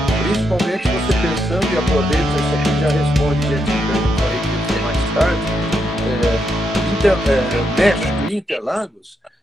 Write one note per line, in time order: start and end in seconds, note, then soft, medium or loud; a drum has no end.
0.08 0.32 A1 medium
0.08 0.33 A2 medium
0.08 0.29 A4 loud
0.08 0.30 C#5 loud
0.08 0.30 E5 loud
0.08 kick loud
0.08 ride medium
0.22 snare soft
0.34 0.59 A1 medium
0.34 0.55 A2 medium
0.34 0.55 A4 medium
0.34 0.55 C#5 medium
0.34 0.56 E5 medium
0.34 ride medium
0.59 0.80 A4 medium
0.59 0.81 C#5 medium
0.59 0.81 G5 loud
0.59 muted overdriven electric guitar stroke medium
0.59 muted distorted electric guitar stroke medium
0.59 muted fingered electric bass stroke soft
0.59 snare loud
0.59 ride medium
0.85 1.10 B1 loud
0.85 1.11 B2 loud
0.85 1.06 A4 loud
0.85 1.06 C#5 loud
0.85 1.07 E5 loud
0.85 kick loud
0.85 ride medium
1.10 1.35 A1 medium
1.10 1.36 A2 medium
1.10 1.31 A4 medium
1.10 1.32 C#5 medium
1.10 1.32 E5 medium
1.10 kick loud
1.10 ride loud
1.35 1.61 A1 medium
1.35 1.57 A2 medium
1.35 1.57 A4 medium
1.35 1.57 C#5 medium
1.35 1.58 G5 loud
1.35 ride medium
1.50 snare soft
1.62 1.87 B1 medium
1.62 1.87 B2 loud
1.62 1.83 A4 medium
1.62 1.83 C#5 medium
1.62 1.84 E5 medium
1.62 snare loud
1.62 ride medium
1.87 2.12 F#2 medium
1.87 2.13 F#3 loud
1.87 2.09 A4 loud
1.87 2.09 C#5 loud
1.87 2.10 E5 loud
1.87 kick loud
1.87 ride medium
2.13 3.63 D2 medium
2.13 3.66 D3 medium
2.13 2.34 A4 loud
2.13 2.34 C#5 loud
2.13 2.35 G5 loud
2.13 kick medium
2.13 ride loud
2.26 snare soft
2.38 2.60 A4 medium
2.38 2.60 C#5 medium
2.38 2.61 E5 medium
2.38 ride medium
2.65 2.85 A4 medium
2.65 2.86 C#5 medium
2.65 2.86 E5 medium
2.65 snare loud
2.65 ride medium
2.90 3.11 A4 loud
2.90 3.11 C#5 loud
2.90 3.12 F#5 loud
2.90 ride medium
3.16 3.37 A4 medium
3.16 3.37 C#5 medium
3.16 3.38 G5 medium
3.16 kick loud
3.16 ride medium
3.42 3.62 A4 medium
3.42 3.63 C#5 medium
3.42 3.63 E5 medium
3.42 ride medium
3.56 snare soft
3.67 4.15 A1 medium
3.67 4.16 A2 loud
3.67 3.88 A4 medium
3.67 3.88 C#5 medium
3.67 3.89 F#5 medium
3.67 3.92 G5 medium
3.67 snare medium
3.92 4.13 A4 loud
3.92 4.13 C#5 medium
3.92 4.14 G5 loud
3.92 4.17 A5 medium
3.92 snare medium
4.05 kick medium
4.17 4.35 A1 medium
4.17 4.68 A2 medium
4.17 4.69 E3 medium
4.17 4.45 A3 medium
4.17 4.44 C#4 medium
4.17 4.43 E4 medium
4.17 4.39 A4 loud
4.17 4.39 C#5 medium
4.17 4.40 E5 loud
4.17 kick loud
4.17 ride medium
4.43 4.60 A1 medium
4.43 4.69 A3 medium
4.43 4.70 C#4 medium
4.43 4.70 E4 medium
4.43 4.65 A4 medium
4.43 4.65 C#5 medium
4.43 4.65 E5 medium
4.43 ride medium
4.69 5.02 A1 medium
4.69 5.72 A2 medium
4.69 5.70 E3 medium
4.69 5.47 A3 medium
4.69 5.45 C#4 medium
4.69 5.44 E4 medium
4.69 4.90 A4 medium
4.69 4.91 C#5 medium
4.69 4.91 E5 medium
4.69 snare medium
4.69 ride medium
4.94 5.16 A4 medium
4.94 5.17 C#5 medium
4.94 5.17 E5 medium
4.94 kick medium
4.94 ride medium
5.21 5.37 A1 medium
5.21 5.42 A4 medium
5.21 5.42 C#5 medium
5.21 5.43 E5 loud
5.21 kick loud
5.21 ride medium
5.45 5.63 A1 medium
5.45 5.71 A3 medium
5.45 5.71 C#4 medium
5.45 5.72 E4 medium
5.45 5.68 A4 medium
5.45 5.68 C#5 medium
5.45 5.69 E5 medium
5.45 ride medium
5.61 snare soft
5.71 5.89 A1 medium
5.71 6.22 E3 medium
5.71 5.98 A3 medium
5.71 5.96 C#4 medium
5.71 5.95 E4 medium
5.71 5.93 A4 medium
5.71 5.94 C#5 medium
5.71 5.94 E5 medium
5.71 snare loud
5.71 ride medium
5.97 6.14 A1 medium
5.97 6.23 A3 medium
5.97 6.23 C#4 medium
5.97 6.23 E4 medium
5.97 6.18 A4 medium
5.97 6.19 C#5 medium
5.97 6.19 E5 medium
5.97 ride medium
6.22 6.40 A1 medium
6.22 6.73 A2 medium
6.22 6.74 E3 medium
6.22 6.50 A3 medium
6.22 6.49 C#4 loud
6.22 6.47 E4 medium
6.22 6.44 A4 loud
6.22 6.45 C#5 medium
6.22 6.45 E5 loud
6.22 kick loud
6.22 ride medium
6.38 snare soft
6.48 6.66 A1 medium
6.48 6.75 A3 medium
6.48 6.75 C#4 medium
6.48 6.75 E4 medium
6.48 6.71 A4 medium
6.48 6.71 C#5 medium
6.48 6.71 E5 medium
6.48 ride medium
6.74 6.91 A1 medium
6.74 7.78 A2 medium
6.74 7.76 E3 medium
6.74 7.53 A3 medium
6.74 7.51 C#4 loud
6.74 7.50 E4 medium
6.74 6.96 A4 medium
6.74 6.96 C#5 medium
6.74 6.97 E5 medium
6.74 snare loud
6.74 ride medium
7.00 7.17 A1 medium
7.00 7.22 A4 medium
7.00 7.23 C#5 medium
7.00 7.23 E5 medium
7.00 kick medium
7.00 ride medium
7.26 7.43 A2 medium
7.26 7.48 A4 loud
7.26 7.48 C#5 medium
7.26 7.49 E5 loud
7.26 kick loud
7.26 ride medium
7.51 7.69 A1 medium
7.51 7.77 A3 medium
7.51 7.78 C#4 medium
7.51 7.78 E4 medium
7.51 7.73 A4 medium
7.51 7.74 C#5 medium
7.51 7.74 G5 medium
7.51 ride medium
7.77 7.95 A1 medium
7.77 8.28 E3 medium
7.77 8.05 A3 medium
7.77 8.03 C#4 medium
7.77 8.02 E4 medium
7.77 8.00 A4 medium
7.77 8.00 C#5 medium
7.77 8.00 F#5 medium
7.77 snare loud
7.77 ride medium
8.03 8.20 C#2 medium
8.03 8.29 A3 medium
8.03 8.29 C#4 medium
8.03 8.28 E4 medium
8.03 8.25 A4 medium
8.03 8.26 C#5 medium
8.03 8.26 F#5 medium
8.03 ride medium